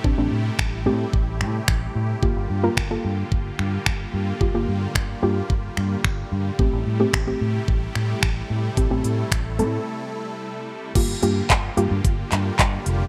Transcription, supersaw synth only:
0.00 2.19 C3 medium
0.00 2.19 G3 medium
0.00 2.19 A3 medium
0.00 2.19 E4 medium
0.00 6.55 G4 medium
2.23 6.55 D3 medium
2.23 10.91 G3 medium
2.23 6.55 A#3 medium
2.23 6.55 F4 medium
6.59 10.91 C3 medium
6.59 10.91 A3 medium
6.59 10.92 E4 medium
8.77 10.93 A4 medium
10.95 13.09 D3 medium
10.95 13.09 G3 medium
10.95 13.09 A#3 medium
10.95 13.09 F4 medium
10.95 13.09 G4 medium

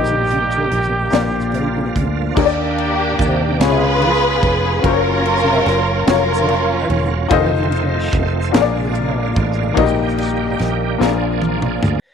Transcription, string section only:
2.38 3.58 A#3 medium
2.38 3.58 D4 medium
2.38 3.57 G4 medium
3.63 4.82 F4 medium
3.63 4.82 G#4 medium
3.63 4.86 B4 loud
4.86 6.05 C#4 medium
4.86 6.05 F4 medium
4.86 6.08 A#4 loud
6.09 7.28 C#4 medium
6.09 7.28 F4 medium
6.09 6.97 A#4 loud

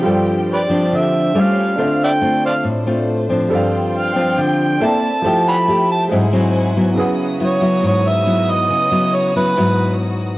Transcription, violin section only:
0.00 1.31 G4 medium
0.00 1.74 G5 medium
0.05 1.34 C5 medium
1.35 1.78 C#4 medium
1.35 1.78 A4 medium
1.35 1.78 F5 medium
1.77 3.49 D4 medium
1.77 5.20 C5 medium
3.50 4.79 F4 medium
3.50 4.79 G5 medium
4.80 5.23 E4 medium
4.80 5.23 D5 medium
4.80 6.09 A5 medium
5.24 6.09 E5 medium
5.24 6.10 G5 medium
6.11 6.96 E4 medium
6.11 6.97 C5 medium
6.11 6.97 F#5 medium
6.11 6.96 G#5 medium
6.97 10.38 B3 medium
6.97 10.38 E4 medium
6.97 10.38 F#4 medium
6.97 10.38 C#5 medium
6.97 10.38 D#6 medium

